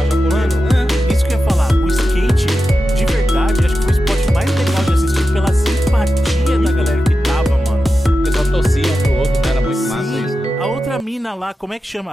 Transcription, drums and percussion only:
0.11 closed hi-hat medium
0.31 closed hi-hat medium
0.51 closed hi-hat medium
0.70 kick loud
0.70 closed hi-hat medium
0.90 snare loud
0.90 clap loud
0.90 closed hi-hat medium
1.10 kick medium
1.10 closed hi-hat medium
1.30 closed hi-hat medium
1.50 kick loud
1.50 open hi-hat medium
1.70 kick loud
1.70 closed hi-hat medium
1.90 closed hi-hat medium
1.96 snare medium
1.96 closed hi-hat medium
2.03 closed hi-hat medium
2.09 closed hi-hat medium
2.29 kick loud
2.29 closed hi-hat medium
2.49 snare loud
2.49 clap medium
2.49 closed hi-hat soft
2.54 closed hi-hat medium
2.59 closed hi-hat medium
2.64 closed hi-hat medium
2.69 kick medium
2.69 closed hi-hat medium
2.89 closed hi-hat medium
2.99 closed hi-hat medium
3.09 snare loud
3.09 clap medium
3.09 closed hi-hat medium
3.29 closed hi-hat medium
3.49 closed hi-hat soft
3.55 kick medium
3.55 closed hi-hat medium
3.62 closed hi-hat medium
3.68 closed hi-hat medium
3.75 closed hi-hat medium
3.82 closed hi-hat medium
3.88 kick loud
3.88 closed hi-hat medium
4.08 snare loud
4.08 clap medium
4.08 closed hi-hat medium
4.13 closed hi-hat medium
4.18 closed hi-hat medium
4.23 closed hi-hat medium
4.28 kick medium
4.28 closed hi-hat soft
4.35 closed hi-hat medium
4.41 closed hi-hat medium
4.48 snare medium
4.48 closed hi-hat medium
4.58 snare medium
4.68 snare loud
4.68 open hi-hat medium
4.78 snare loud
4.88 kick loud
4.88 closed hi-hat medium
5.08 closed hi-hat medium
5.14 snare medium
5.14 closed hi-hat medium
5.21 closed hi-hat medium
5.27 closed hi-hat medium
5.47 kick loud
5.47 closed hi-hat medium
5.67 snare loud
5.67 clap medium
5.67 closed hi-hat soft
5.72 closed hi-hat medium
5.77 closed hi-hat medium
5.82 closed hi-hat medium
5.87 kick medium
5.87 closed hi-hat medium
6.07 closed hi-hat medium
6.17 closed hi-hat medium
6.27 snare loud
6.27 clap medium
6.27 closed hi-hat medium
6.46 closed hi-hat medium
6.66 closed hi-hat medium
6.86 closed hi-hat medium
7.06 kick loud
7.06 closed hi-hat medium
7.26 snare loud
7.26 clap loud
7.26 closed hi-hat medium
7.46 kick medium
7.46 closed hi-hat medium
7.66 closed hi-hat medium
7.86 kick loud
7.86 open hi-hat medium
8.05 kick loud
8.05 closed hi-hat medium
8.25 closed hi-hat medium
8.32 snare medium
8.32 closed hi-hat medium
8.39 closed hi-hat medium
8.45 closed hi-hat medium
8.65 kick loud
8.65 closed hi-hat medium
8.85 snare loud
8.85 clap medium
8.85 closed hi-hat soft
8.90 closed hi-hat medium
8.95 closed hi-hat medium
9.00 closed hi-hat medium
9.05 kick medium
9.05 closed hi-hat medium
9.25 closed hi-hat medium
9.35 closed hi-hat medium
9.45 snare loud
9.45 clap medium
9.45 closed hi-hat medium

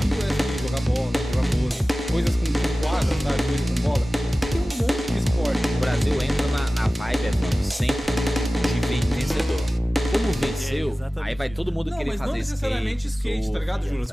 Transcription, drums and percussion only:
0.02 kick loud
0.02 ride medium
0.11 snare soft
0.21 ride medium
0.30 snare medium
0.39 snare loud
0.39 ride medium
0.49 snare medium
0.58 ride medium
0.68 ride soft
0.77 ride medium
0.86 kick loud
0.96 ride medium
1.15 snare loud
1.15 ride medium
1.33 kick loud
1.33 ride medium
1.43 snare soft
1.52 kick loud
1.52 ride medium
1.71 open hi-hat medium
1.80 kick medium
1.90 snare loud
1.90 ride medium
1.99 snare medium
2.08 ride medium
2.27 kick loud
2.27 ride medium
2.46 ride medium
2.55 snare medium
2.64 snare loud
2.64 ride medium
2.83 snare soft
2.83 ride medium
2.92 snare soft
3.02 kick loud
3.02 ride medium
3.11 snare soft
3.20 ride medium
3.30 snare medium
3.39 snare loud
3.39 ride medium
3.48 snare medium
3.58 ride medium
3.67 ride soft
3.77 ride medium
3.86 kick loud
3.95 kick loud
3.95 ride medium
4.14 snare loud
4.14 ride medium
4.33 kick medium
4.33 ride medium
4.42 snare loud
4.42 ride medium
4.52 kick loud
4.52 ride medium
4.70 open hi-hat medium
4.80 kick medium
4.89 snare loud
4.89 ride medium
4.99 snare medium
5.08 ride medium
5.26 kick loud
5.26 ride medium
5.45 ride medium
5.55 snare medium
5.64 snare loud
5.64 ride medium
5.83 snare soft
5.83 ride medium
5.92 snare soft
6.01 kick loud
6.01 ride medium
6.11 snare soft
6.20 ride medium
6.30 snare medium
6.39 snare loud
6.39 ride medium
6.48 snare medium
6.58 ride medium
6.67 ride soft
6.77 ride medium
6.86 kick loud
6.95 ride medium
7.14 snare loud
7.14 ride medium
7.33 kick loud
7.33 ride medium
7.42 snare soft
7.52 kick loud
7.52 ride medium
7.70 open hi-hat medium
7.80 kick loud
7.89 snare loud
7.89 ride medium
7.99 snare medium
8.08 snare loud
8.08 ride medium
8.17 snare loud
8.17 ride medium
8.27 snare loud
8.27 ride medium
8.36 snare loud
8.36 ride medium
8.45 ride medium
8.55 snare medium
8.64 snare loud
8.64 ride medium
8.83 snare loud
8.83 ride medium
8.93 snare soft
9.02 kick loud
9.02 ride medium
9.11 snare soft
9.21 ride medium
9.30 snare medium
9.40 snare loud
9.40 ride medium
9.49 snare medium
9.58 ride medium
9.68 ride soft
9.96 snare loud
9.96 ride medium
10.05 snare soft
10.14 snare loud
10.14 ride medium
10.24 snare soft
10.33 ride medium
10.43 snare loud
10.43 ride medium

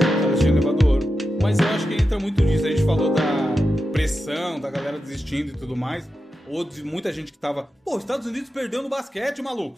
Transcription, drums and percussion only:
0.01 snare loud
0.01 closed hi-hat medium
0.22 closed hi-hat soft
0.41 closed hi-hat loud
0.62 closed hi-hat soft
0.80 kick loud
0.80 closed hi-hat medium
1.01 closed hi-hat soft
1.20 closed hi-hat medium
1.41 closed hi-hat soft
1.59 snare loud
1.59 closed hi-hat medium
1.80 closed hi-hat soft
1.99 kick medium
1.99 closed hi-hat medium
2.20 closed hi-hat soft
2.38 kick loud
2.38 closed hi-hat medium
2.59 closed hi-hat soft
2.78 closed hi-hat medium
2.99 closed hi-hat soft
3.17 snare loud
3.17 closed hi-hat medium
3.38 closed hi-hat soft
3.57 closed hi-hat medium
3.78 closed hi-hat soft
3.96 kick loud
3.96 closed hi-hat medium
4.17 closed hi-hat soft
4.36 closed hi-hat medium
4.57 closed hi-hat soft
4.75 snare loud
4.75 closed hi-hat medium
4.96 closed hi-hat soft
5.15 kick medium
5.15 closed hi-hat medium
5.36 closed hi-hat soft
5.54 kick loud
5.54 closed hi-hat medium
5.75 closed hi-hat soft
5.94 closed hi-hat medium
6.14 closed hi-hat soft
6.33 snare loud
6.33 closed hi-hat medium
6.54 closed hi-hat soft
6.73 closed hi-hat medium
6.93 closed hi-hat soft
7.12 kick loud
7.12 closed hi-hat medium
7.33 closed hi-hat soft
7.52 closed hi-hat medium
7.73 closed hi-hat soft
7.91 snare loud
7.91 closed hi-hat medium
8.12 closed hi-hat soft
8.30 kick medium
8.30 closed hi-hat medium
8.52 closed hi-hat soft

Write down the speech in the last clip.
ela tinha levado ouro. Mas eu acho que entra muito disso. A gente falou da pressão, da galera desistindo e tudo mais. Ou de muita gente que tava. Pô, Estados Unidos perdeu no basquete, maluco.